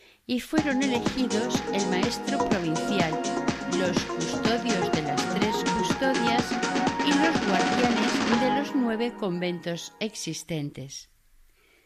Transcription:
0.57 analog synth pad G#3 B3 D#4 F#4 A#4, synth arpeggio sound F#4, synth texture A#4 A#5, analog synth lead G#5, kick, snare, closed hi-hat, riser, shekere
0.70 synth arpeggio sound G#3, closed hi-hat, shekere
0.82 sub bass G#1, synth arpeggio sound G#3, open hi-hat, shekere
0.95 sub bass G#1, synth arpeggio sound A#4, closed hi-hat, mid tom, shekere
1.06 synth arpeggio sound G#3, kick, snare, closed hi-hat, shekere
1.19 synth arpeggio sound G#3, closed hi-hat, high conga, shekere
1.30 sub bass G#2, synth arpeggio sound A#4, open hi-hat, shekere
1.43 sub bass G#1, synth arpeggio sound G#3, closed hi-hat, shekere
1.54 synth arpeggio sound G#3, analog synth lead G#5, kick, snare, closed hi-hat, shekere
1.67 sub bass G#1, synth arpeggio sound A#4, closed hi-hat, high conga, shekere
1.79 sub bass G#1, synth arpeggio sound G#3, open hi-hat, shekere
1.91 sub bass G#1, synth arpeggio sound G#3, closed hi-hat, shekere
2.03 synth arpeggio sound B4, kick, snare, closed hi-hat, shekere
2.16 synth arpeggio sound G#3, closed hi-hat, shekere
2.27 sub bass G#1, synth arpeggio sound G#3, analog synth lead F5, open hi-hat, shekere
2.40 sub bass G#1, synth arpeggio sound B4, closed hi-hat, mid tom, high conga, shekere
2.51 synth arpeggio sound G#3, analog synth pad B3 C#4 F4, kick, snare, closed hi-hat, shekere
2.64 synth arpeggio sound G#3, closed hi-hat, shekere
2.75 sub bass G#1, synth arpeggio sound B4, open hi-hat, shekere
2.88 sub bass G#1, synth arpeggio sound G#3, closed hi-hat, high conga, shekere
3.00 synth arpeggio sound G#3, kick, snare, closed hi-hat, shekere
3.12 synth arpeggio sound B4, closed hi-hat, high conga, shekere
3.24 sub bass G#1, synth arpeggio sound G#3, open hi-hat, shekere
3.37 sub bass G#1, synth arpeggio sound F4, closed hi-hat, shekere
3.48 synth arpeggio sound G#3, kick, snare, closed hi-hat, shekere
3.61 sub bass G#1, synth arpeggio sound G#3, closed hi-hat, high conga, shekere
3.72 sub bass G#1, synth arpeggio sound F4, open hi-hat, shekere
3.85 sub bass G#1, synth arpeggio sound G#3, closed hi-hat, mid tom, shekere
3.97 synth arpeggio sound G#3, kick, snare, closed hi-hat, shekere
4.09 synth arpeggio sound F4, closed hi-hat, shekere
4.21 sub bass G#1, synth arpeggio sound G#3, open hi-hat, shekere
4.33 sub bass G#1, synth arpeggio sound G#3, closed hi-hat, mid tom, high conga, shekere
4.45 analog synth pad F3 F#3 A#3, synth arpeggio sound F4, analog synth lead F5, kick, snare, closed hi-hat, shekere
4.58 synth arpeggio sound F#3, closed hi-hat, shekere
4.69 sub bass G#1, synth arpeggio sound F#3, snare, open hi-hat, shekere
4.82 sub bass G#1, synth arpeggio sound G#4, closed hi-hat, mid tom, shekere
4.93 synth arpeggio sound F#3, analog synth lead F#5, kick, snare, closed hi-hat, shekere
5.06 synth arpeggio sound F#3, closed hi-hat, high conga, shekere
5.18 sub bass G#2, synth arpeggio sound G#4, snare, open hi-hat, shekere
5.30 sub bass G#1, synth arpeggio sound F#3, closed hi-hat, shekere
5.42 synth arpeggio sound F#3, analog synth lead A#5, kick, snare, closed hi-hat, shekere
5.54 sub bass G#1, synth arpeggio sound G#4, closed hi-hat, high conga, shekere
5.66 sub bass G#1, synth arpeggio sound F#3, snare, open hi-hat, shekere
5.79 sub bass G#1, synth arpeggio sound F#3, closed hi-hat, shekere
5.90 synth arpeggio sound A#4, analog synth lead G#5, kick, snare, closed hi-hat, shekere
6.03 synth arpeggio sound F#3, closed hi-hat, shekere
6.14 sub bass G#1, synth arpeggio sound F#3, snare, open hi-hat, shekere
6.27 sub bass G#1, synth arpeggio sound A#4, closed hi-hat, mid tom, high conga, shekere
6.38 analog synth pad F#3 C#4 D#4, synth arpeggio sound A#3, analog synth lead F#5, kick, snare, closed hi-hat, shekere
6.51 synth arpeggio sound A#3, snare, closed hi-hat, shekere
6.63 sub bass G#1, synth arpeggio sound A#4, snare, open hi-hat, shekere
6.75 sub bass G#1, synth arpeggio sound A#3, snare, closed hi-hat, high conga, shekere
6.86 synth arpeggio sound A#3, analog synth lead A#5, kick, snare, closed hi-hat, shekere
6.99 synth arpeggio sound A#4, snare, closed hi-hat, high conga, shekere
7.11 sub bass G#1, synth arpeggio sound A#3, analog synth lead G#5, snare, open hi-hat, shekere
7.23 sub bass F#1, synth arpeggio sound A#4, snare, shekere
7.35 synth arpeggio sound A#3, analog synth lead F#5, kick, snare, closed hi-hat, shekere
7.42 snare
7.48 sub bass G#1, synth arpeggio sound A#3, analog synth lead F5, snare, closed hi-hat, high conga, shekere
7.54 snare
7.59 sub bass G#1, synth arpeggio sound A#4, analog synth lead F#5, snare, open hi-hat, shekere
7.66 snare
7.72 sub bass G#1, synth arpeggio sound A#3, snare, closed hi-hat, mid tom, shekere
7.78 snare
7.83 synth arpeggio sound A#3, kick, snare, closed hi-hat, shekere
7.90 snare
7.96 synth arpeggio sound A#4, snare, closed hi-hat, shekere
8.02 snare
8.08 sub bass F#1, synth arpeggio sound A#3, snare, open hi-hat, shekere
8.14 snare
8.20 sub bass A#1, synth arpeggio sound A#3, snare, closed hi-hat, mid tom, high conga, shekere
8.26 snare
8.32 sub bass G#1, analog synth pad G#3 D#4 F#4 A#4 B4, synth arpeggio sound B4, analog synth lead G#5, snare, clap, floor tom

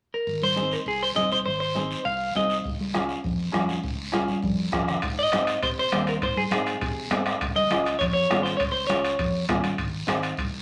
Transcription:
0.14 clean electric guitar A#4
0.27 fingered electric bass G#1, high conga, long guiro
0.42 clean electric guitar C5, high conga
0.56 upright piano C4 D#4 G#4, high conga, short guiro
0.71 clean electric guitar A#4, short guiro
0.86 fingered electric bass C2, clean electric guitar G#4, high conga, long guiro
1.03 clean electric guitar C5
1.15 fingered electric bass C2, upright piano C4 D#4 G#4, clean electric guitar D#5, high conga, short guiro
1.30 clean electric guitar C5, high conga, short guiro
1.45 fingered electric bass G#1, clean electric guitar C5, high conga, long guiro
1.60 clean electric guitar C5
1.75 upright piano C4 D#4 G#4, high conga, short guiro
1.91 short guiro
2.05 fingered electric bass C2, clean electric guitar F5, high conga, long guiro
2.35 fingered electric bass C2, upright piano C4 D#4 G#4, clean electric guitar D#5, high conga, short guiro
2.50 short guiro
2.64 fingered electric bass C#2, bombo low, high conga, long guiro
2.80 high conga
2.94 upright piano C#4 F4 G#4, bombo rim, high conga, short guiro
3.09 short guiro
3.24 fingered electric bass F2, bombo low, high conga, long guiro
3.52 fingered electric bass F2, upright piano C#4 F4 G#4, bombo rim, high conga, short guiro
3.69 high conga, short guiro
3.83 fingered electric bass C#2, bombo low, high conga, long guiro
4.12 upright piano C#4 F4 G#4, bombo rim, high conga, short guiro
4.28 high conga, short guiro
4.43 fingered electric bass F2, bombo low, high conga, long guiro
4.72 fingered electric bass F2, upright piano C#4 F4 G#4, bombo low, bombo rim, short guiro
4.88 bombo rim, low conga, short guiro
5.02 fingered electric bass G#2, bombo low, high conga, high timbale, long guiro
5.19 clean electric guitar D#5
5.32 fingered electric bass G#2, upright piano C4 D#4 G#4, bombo rim, high conga, high timbale, short guiro
5.47 high timbale, short guiro
5.63 fingered electric bass C3, clean electric guitar C5, bombo low, high conga, high timbale, long guiro
5.79 clean electric guitar C5
5.92 fingered electric bass D#2, upright piano C4 D#4 G#4, bombo rim, high conga, high timbale, short guiro
6.07 clean electric guitar A#4, high timbale, short guiro
6.22 fingered electric bass G#2, clean electric guitar C5, bombo low, high conga, high timbale, long guiro
6.37 clean electric guitar G#4, high conga
6.51 fingered electric bass G#2, upright piano C4 D#4 G#4, clean electric guitar G#4, bombo rim, high conga, high timbale, short guiro
6.66 high timbale, short guiro
6.81 fingered electric bass C3, bombo low, high conga, high timbale, long guiro
7.11 fingered electric bass G#2, upright piano C4 D#4 G#4, bombo rim, high conga, high timbale, low timbale, short guiro
7.26 bombo rim, high timbale, short guiro
7.41 fingered electric bass C#2, bombo low, high conga, high timbale, long guiro
7.56 clean electric guitar D#5, high conga
7.70 fingered electric bass C#2, upright piano C#4 F4 G#4, bombo rim, high conga, high timbale, short guiro
7.85 high timbale, short guiro
7.99 fingered electric bass F2, clean electric guitar C#5, bombo low, high conga, high timbale, long guiro
8.13 clean electric guitar C#5
8.30 fingered electric bass G#1, upright piano C#4 F4 G#4, bombo rim, high conga, high timbale, low timbale, short guiro
8.43 clean electric guitar C5, high timbale, short guiro
8.57 fingered electric bass C#2, clean electric guitar C#5, bombo low, high timbale, long guiro
8.61 high conga
8.72 clean electric guitar C5
8.87 fingered electric bass C#2, upright piano C#4 F4 G#4, clean electric guitar C#5, bombo rim, high conga, high timbale, short guiro
9.04 high timbale, short guiro
9.19 fingered electric bass F2, bombo low, high conga, high timbale, long guiro
9.49 fingered electric bass G#1, upright piano C#4 F4 G#4, bombo low, bombo rim, high conga, high timbale, low timbale, short guiro
9.64 high conga, high timbale, short guiro
9.78 fingered electric bass G#1, bombo low, high conga, high timbale, long guiro
10.07 fingered electric bass G#1, upright piano C4 D#4 G#4, bombo rim, high conga, high timbale, short guiro
10.23 high timbale, short guiro
10.37 fingered electric bass C2, bombo low, high conga, high timbale, long guiro

